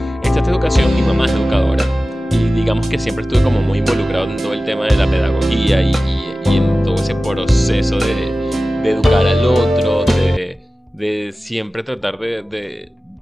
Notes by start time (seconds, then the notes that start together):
Already playing: C2 C4 E4 G4 A4 E5
0.23 A#1 C4 E4 G4, closed hi-hat
0.75 C2 C3 E3 G3 C4 E4 G4 C5, kick, crash
1.27 C3 E3 G3 C4 E4 C5, closed hi-hat
1.53 C2
1.79 G3 C4 E4 C5, cross-stick, closed hi-hat
2.31 A1 G3 C4 E4 C5, closed hi-hat
2.83 closed hi-hat
3.09 closed hi-hat
3.34 G1 G3 C4 E4 C5, kick, closed hi-hat
3.86 G3 C4 E4 C5, cross-stick, closed hi-hat
4.38 G3 C4 E4 C5, closed hi-hat
4.90 C2 C3 E3 G3 C4 E4 C5, kick, closed hi-hat
5.41 C3 E3 G3 C4 E4 C5, closed hi-hat
5.67 C2, closed hi-hat
5.93 G3 C4 E4 C5, cross-stick, closed hi-hat
6.45 G1 E3 G3 C4 E4 C5, closed hi-hat
6.97 closed hi-hat
7.24 closed hi-hat
7.49 A#1 G3 C4 E4 C5, kick, closed hi-hat
8.00 G3 C4 E4 C5, cross-stick, closed hi-hat
8.52 G3 C4 E4 C5, closed hi-hat
9.03 F1 F3 A3 C4 F4 A4 D5, kick, crash
9.56 A3 C4 F4 A4, ride
9.81 ride
10.07 F1 A3 C4 F4 A4 C5, snare, ride